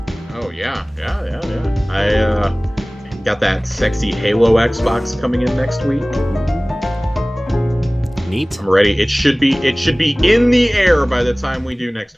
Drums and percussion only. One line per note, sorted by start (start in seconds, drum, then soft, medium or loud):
0.07 snare loud
0.07 closed hi-hat medium
0.07 low conga medium
0.07 shaker medium
0.30 snare soft
0.30 high conga medium
0.30 shaker soft
0.42 closed hi-hat medium
0.42 low conga medium
0.42 shaker soft
0.63 shaker soft
0.75 closed hi-hat medium
0.75 shaker medium
0.97 shaker soft
1.08 kick medium
1.08 closed hi-hat medium
1.08 shaker soft
1.31 high conga medium
1.31 shaker soft
1.42 snare loud
1.42 closed hi-hat medium
1.42 shaker medium
1.64 kick medium
1.64 shaker soft
1.76 kick medium
1.76 open hi-hat medium
1.76 low conga medium
1.76 shaker soft
1.97 shaker soft
2.10 kick loud
2.10 closed hi-hat medium
2.10 shaker medium
2.31 shaker soft
2.44 closed hi-hat medium
2.44 high conga soft
2.44 shaker soft
2.64 kick medium
2.64 shaker soft
2.77 snare loud
2.77 closed hi-hat medium
2.77 low conga medium
2.77 shaker medium
2.99 shaker soft
3.12 closed hi-hat medium
3.12 high conga soft
3.12 low conga medium
3.12 shaker soft
3.32 shaker medium
3.45 closed hi-hat medium
3.45 shaker medium
3.66 shaker soft
3.78 closed hi-hat medium
3.78 shaker soft
4.00 high conga medium
4.00 shaker soft
4.11 snare loud
4.11 closed hi-hat medium
4.11 shaker medium
4.33 shaker soft
4.45 kick medium
4.45 closed hi-hat medium
4.45 low conga medium
4.45 shaker medium
4.67 shaker soft
4.79 kick loud
4.79 closed hi-hat medium
4.79 shaker medium
5.00 shaker soft
5.13 closed hi-hat medium
5.13 high conga medium
5.13 shaker soft
5.34 kick medium
5.34 shaker soft
5.46 snare loud
5.46 closed hi-hat medium
5.46 low conga medium
5.46 shaker medium
5.69 snare soft
5.69 shaker soft
5.81 closed hi-hat medium
5.81 high conga soft
5.81 low conga medium
5.81 shaker soft
6.02 shaker medium
6.14 closed hi-hat medium
6.14 shaker medium
6.35 shaker soft
6.48 kick medium
6.48 closed hi-hat medium
6.48 shaker soft
6.69 high conga medium
6.69 shaker soft
6.82 snare loud
6.82 closed hi-hat medium
6.82 shaker medium
7.02 kick loud
7.02 shaker soft
7.16 kick medium
7.16 closed hi-hat medium
7.16 low conga medium
7.16 shaker soft
7.36 shaker soft
7.49 kick loud
7.49 closed hi-hat medium
7.49 shaker medium
7.70 shaker soft
7.83 closed hi-hat medium
7.83 high conga soft
7.83 shaker soft
8.04 kick medium
8.04 shaker soft
8.16 snare loud
8.16 closed hi-hat medium
8.16 low conga medium
8.16 shaker medium
8.38 shaker soft
8.51 closed hi-hat medium
8.51 high conga soft
8.51 low conga medium
8.51 shaker soft
8.71 shaker soft
8.84 closed hi-hat medium
8.84 shaker medium
9.05 shaker soft
9.17 closed hi-hat medium
9.17 shaker medium
9.39 high conga medium
9.39 shaker soft
9.51 snare loud
9.51 closed hi-hat medium
9.51 shaker medium
9.73 shaker soft
9.85 kick medium
9.85 closed hi-hat medium
9.85 low conga medium
9.85 shaker soft
10.06 shaker soft
10.19 kick loud
10.19 closed hi-hat medium
10.19 shaker medium
10.40 shaker soft
10.53 closed hi-hat medium
10.53 high conga medium
10.53 shaker medium
10.73 kick medium
10.73 shaker soft
10.86 snare loud
10.86 closed hi-hat medium
10.86 low conga medium
10.86 shaker medium
11.08 snare soft
11.08 shaker soft
11.21 closed hi-hat medium
11.21 high conga medium
11.21 low conga medium
11.21 shaker soft
11.41 shaker soft
11.54 closed hi-hat medium
11.54 shaker medium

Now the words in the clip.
Oh yeah, yeah, yeah, yeah. I uh, got that sexy Halo Xbox coming in next week. Ooh, neat. I'm ready. It should be it should be in the air by the time we do next